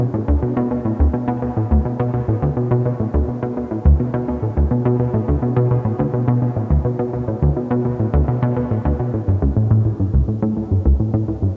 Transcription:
synth arpeggio sound
0.14 A2
0.28 D2
0.42 B2
0.57 B2
0.71 B2
0.85 A2
0.99 D2
1.14 B2
1.28 B2
1.42 B2
1.57 A2
1.71 D2
1.85 B2
2.00 B2
2.14 B2
2.28 A2
2.42 D2
2.57 B2
2.71 B2
2.85 B2
3.00 A2
3.14 D2
3.28 B2
3.43 B2
3.57 B2
3.71 A2
3.85 D2
4.00 B2
4.14 B2
4.28 B2
4.42 A2
4.57 D2
4.71 B2
4.85 B2
5.00 B2
5.14 A2
5.28 D2
5.42 B2
5.57 B2
5.71 B2
5.85 A2
5.99 D2
6.14 B2
6.28 B2
6.42 B2
6.56 A2
6.70 D2
6.85 B2
6.99 B2
7.13 B2
7.28 A2
7.42 D2
7.57 B2
7.71 B2
7.85 B2
7.99 A2
8.14 D2
8.28 B2
8.42 B2
8.57 B2
8.71 A2
8.85 D2
8.99 B2
9.14 A2
9.28 G2
9.42 C#2
9.56 A2
9.71 A2
9.85 A2
10.00 G2
10.14 C#2
10.28 A2
10.42 A2
10.57 A2
10.71 G2
10.85 C#2
11.00 A2
11.14 A2
11.28 A2
11.42 G2

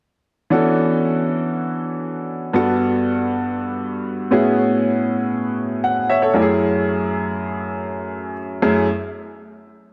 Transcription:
grand piano
0.50 E3 B3 C#4 D4 F#4 A4
2.53 G2 B3 D4 F#4 A4
4.31 A2 B3 C#4 E4 F#4 G#4
5.84 F#5
6.09 C#5 E5
6.22 A4 C#5
6.34 F#2 A3 C#4 E4 G4
6.42 G#4
8.62 F#2 A3 C#4 E4 G#4

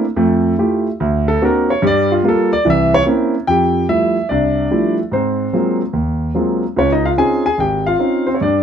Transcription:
grand piano
0.16 F2 A3
0.58 A3 E4 F4 G4
1.00 D2
1.28 A4
1.41 A#3 C4 D4 F#4 A#4
1.70 C#5
1.82 G2 G3
1.87 D5
2.12 F4
2.24 G3 A#3 F4
2.28 A4
2.53 D5
2.65 C2 E3
2.70 E5
2.94 C#5
3.06 A#3 C4 C#4 E4
3.47 F2 G4 G5
3.89 F3 G3 A3 E4 E5
4.29 C2 D4 D5
4.71 F3 G3 A3 E4
5.12 G#2 C4 C5
5.53 F#3 G#3 A#3 C4 F4
5.93 D#2
6.34 F#3 G#3 A#3 C4 F4
6.76 C#2 C#4 C#5
6.92 D#4 D#5
7.05 F4 F5
7.17 C4 C#4 D#4 F4 G#4 G#5
7.46 G#4 G#5
7.58 G#1 G4 G5
7.86 F4 F5
7.99 C4 C#4 D#4 F4
8.27 C4 C5
8.35 C#5
8.41 G2 D4 D5

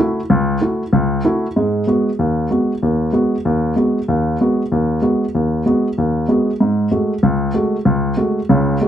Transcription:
grand piano
0.00 A3 E4 F#4
0.30 C#2
0.61 A3 E4 F#4
0.93 C#2
1.24 A3 E4 F#4
1.56 G#2 G#3
1.87 G#3 B3 F#4
2.19 D#2
2.50 G#3 B3 F#4
2.83 D#2
3.13 G#3 B3 F#4
3.45 D#2
3.76 G#3 B3 F#4
4.08 D#2
4.41 G#3 B3 F#4
4.72 D#2
5.02 G#3 B3 F#4
5.35 D#2
5.66 G#3 B3 F#4
5.98 D#2
6.29 G#3 B3 F#4
6.61 G#2
6.91 G#3 A3 F#4
7.23 C#2
7.54 G#3 A3 F#4
7.85 C#2
8.17 G#3 A3 F#4
8.49 C#2 C#3
8.81 G#3 A3 F#4

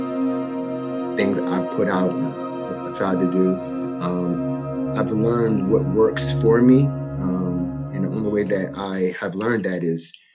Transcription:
ambient pad
Already playing: C4 F4 A#4 D#5
1.46 C#3
8.05 A#3

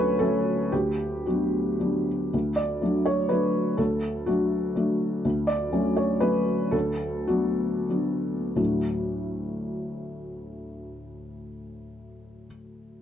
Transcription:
felt piano
Already playing: D2 F#3 A3 C#4 A4 B4 C#5
0.19 F#3 A3 C#4 A4
0.72 D2 G4
1.26 F#3 B3 D4 F#4
1.80 F#3 B3 D4
2.33 D2
2.56 D5
2.82 F#3 A3 D4
3.05 C#5
3.29 F#3 A3 D4 B4
3.77 D2 A4
4.26 F#3 A3 D4 F#4
4.76 F#3 A3 D4
5.25 D2
5.47 D5
5.72 F#3 A3 C#4
5.97 C#5
6.20 F#3 A3 C#4 B4
6.71 D2 A4
7.27 F#3 B3 D4 F#4
7.89 F#3 B3 D4
8.56 D2 A2 F#3 A3 D4 F#4

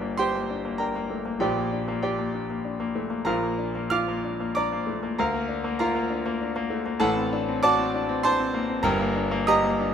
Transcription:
grand piano
Already playing: G1 G2 D4 G4 D5 G5
0.00 A#3
0.18 G4 C5 G5 C6
0.35 A#3
0.50 D4
0.65 A#3
0.78 D4 A#4 G5 A#5
0.96 A#3
1.10 A3
1.25 A#3
1.40 A#1 A#2 G4 D5 G5
1.57 A#3
1.73 D4
1.88 A#3
2.03 G4 D5 G5
2.19 A#3
2.34 D4
2.50 A#3
2.65 D4
2.80 A#3
2.95 A3
3.10 A#3
3.25 A#1 A#2 A#4 F5 A#5
3.43 A#3
3.58 D4
3.75 A#3
3.90 F4 F5 D6 F6
4.08 A#3
4.24 D4
4.40 A#3
4.55 D4 D5 A#5 D6
4.73 A#3
4.87 A3
5.03 A#3
5.18 D2 A#4 F5 A#5
5.34 A#3
5.48 D4
5.64 A#3
5.79 F4 A#4 F5 A#5
5.95 A#3
6.10 D4
6.26 A#3
6.41 D4
6.56 A#3
6.70 A3
6.86 A#3
7.00 A1 A2 A4 F#5 A5
7.16 C4
7.33 D4
7.48 C4
7.63 F#4 D5 A5 D6
7.79 C4
7.95 D4
8.09 C4
8.23 D4 C5 A5 C6
8.40 C4
8.54 A#3
8.69 C4
8.83 G1 G2 A#4 G5 A#5
9.00 A#3
9.16 D4
9.31 A#3
9.47 G4 D#5 A#5 D#6
9.64 A#3
9.80 D4

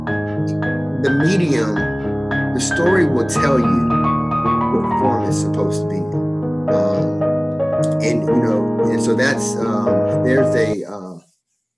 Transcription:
felt piano
0.07 G#2 G#6
0.37 D#3
0.63 B3 G#6
1.07 G6
1.20 D#3 G#6
1.49 D#4
1.76 C#2 G#6
2.04 G#2
2.31 C#3 G#6
2.71 G6
2.83 G#2 G#6
3.09 E3
3.35 D#2 D#6
3.63 A#2 D#6
3.90 D#3 D#6
4.04 C#6
4.31 D#6
4.44 A#2 C#6
4.61 B5
4.74 G3
4.84 B5
4.91 A#5
5.00 G#2 G#5
5.28 D#3
5.57 G#3
6.13 D#3
6.42 B3
6.68 G#2 B4 D#5
6.97 D#3
7.21 B3 D#5
7.59 C#5
7.73 D#5
7.78 D#3
8.05 D#4
8.28 A#2 A#4
8.33 D#4
8.57 G#3
8.79 A#4
8.83 A#2 D#4
9.35 G#3
9.61 A#2
9.86 G#2 B4 D#5
10.12 D#3
10.37 G#3 D#5

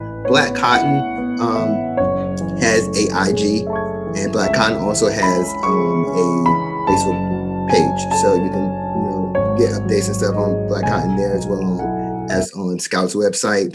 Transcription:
grand piano
Already playing: A1 E3 B4
0.25 B3 C#5
0.72 E4 F#5
1.18 B3
1.55 E3 E5
1.97 F#1 C#5
2.41 E3
2.84 A3
3.26 G#4
3.67 A3 E5 A5
3.73 C#6 G#6
4.07 E3
4.44 C#2 E5
4.86 E3
5.23 C#4 B5
5.63 G#4 C#6
6.07 C#4
6.46 E3 B5
6.87 F#1 A5
7.31 F#3
7.70 C#4 G#5
8.11 A4 A5
8.54 C#4
8.95 F#3
9.35 G#1 C#5
9.85 F#3
10.32 D#4 G#4 D#5
10.83 B1 G#5
11.33 F#3
11.79 E4 A4 F#5
12.30 E2 E5

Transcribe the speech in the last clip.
Black Cotton um, has a IG, and Black Cotton also has um, a Facebook page. So you can, you know, get updates and stuff on Black Cotton there as well on as on Scout's website.